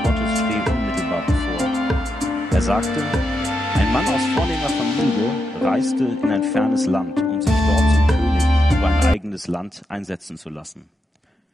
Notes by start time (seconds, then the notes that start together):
Already playing: D2 D3 C4 F4 D5, riser
0.05 A3 F5, kick, shaker
0.36 shaker
0.51 shaker
0.66 C4 E5, kick, cross-stick, shaker
0.97 shaker
1.21 E5
1.28 D4 D5, kick, shaker
1.59 C4 F5, shaker
1.66 G5
1.74 F5, shaker
1.90 kick, cross-stick
2.06 shaker
2.21 D4, shaker
2.52 G2 A#3 A4 F5, kick, shaker
2.83 D5, shaker
2.98 shaker
3.13 C4, kick, cross-stick, shaker
3.44 A5, shaker
3.75 D4, kick, shaker
4.06 C4, shaker
4.22 shaker
4.37 G5, kick, cross-stick
4.53 shaker
4.68 D4, shaker
4.98 A#3
5.61 C4
6.23 D4
6.54 C4
7.17 D4
7.47 D2 D3 A3 D4 F4 C5 D5 A5, kick, crash, impact, shaker
7.78 shaker
7.93 shaker
8.09 C4 G5, kick, cross-stick, shaker
8.40 shaker
8.71 D4 F5, kick, shaker
9.02 C4, shaker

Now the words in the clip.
Gottes stehe unmittelbar bevor. Er sagte, ein Mann aus vornehmer Familie reiste in ein fernes Land, um sich dort zum König über ein eigenes Land einsetzen zu lassen